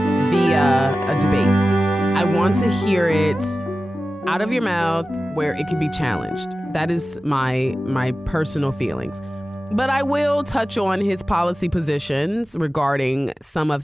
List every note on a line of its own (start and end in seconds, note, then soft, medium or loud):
0.00 3.35 G3 medium
0.00 0.89 B3 loud
0.00 3.35 B3 medium
0.00 0.36 A4 loud
0.00 3.35 B4 medium
0.04 0.30 G3 loud
0.04 0.20 D4 medium
0.32 0.48 G4 loud
0.32 0.92 G4 loud
0.46 0.72 G2 medium
0.46 2.61 A6 medium
0.60 0.76 B3 medium
0.88 3.10 D4 medium
0.88 1.45 F#4 loud
0.88 1.04 G4 medium
1.15 1.29 G2 loud
1.15 1.31 D4 medium
1.43 1.69 G2 loud
1.43 1.59 B3 medium
1.43 2.52 G4 loud
1.70 1.86 G4 medium
1.98 2.24 G3 loud
1.98 2.14 D4 medium
2.26 2.42 G4 medium
2.40 2.66 G2 loud
2.54 2.70 B3 medium
2.54 2.84 F#4 medium
2.62 3.62 B6 medium
2.81 2.97 G4 medium
2.81 3.14 A4 medium
3.10 3.23 G2 loud
3.10 3.26 D4 medium
3.10 3.42 B4 loud
3.38 4.18 G2 medium
3.38 3.54 B3 medium
3.38 3.87 D5 medium
3.66 3.82 F#4 medium
3.87 4.01 D5 medium
3.94 4.10 D4 medium
3.99 4.53 C#5 medium
4.22 4.67 G3 medium
4.22 4.39 F#4 medium
4.51 4.67 D4 medium
4.65 5.06 G2 medium
4.79 4.97 G4 medium
4.79 5.03 D5 medium
5.02 5.10 F#5 medium
5.08 5.37 F#2 medium
5.08 5.26 B3 medium
5.08 5.41 E5 medium
5.39 6.27 F#2 medium
5.39 5.56 C#4 medium
5.39 6.97 F#5 medium
5.69 5.87 F#4 medium
5.99 6.17 D4 medium
6.31 6.82 F#3 medium
6.31 6.49 F#4 medium
6.63 6.82 D4 medium
6.80 7.26 F#2 medium
6.96 7.15 A4 medium
7.30 7.62 C#2 medium
7.30 7.49 C#4 medium
7.64 12.24 G2 medium
7.64 12.23 G3 soft
7.64 12.24 D5 medium
7.68 12.27 B3 soft
7.68 12.31 D4 soft
7.76 12.35 G4 soft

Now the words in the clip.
via a debate. I want to hear it out of your mouth where it can be challenged. That is my my personal feelings. But I will touch on his policy positions regarding some of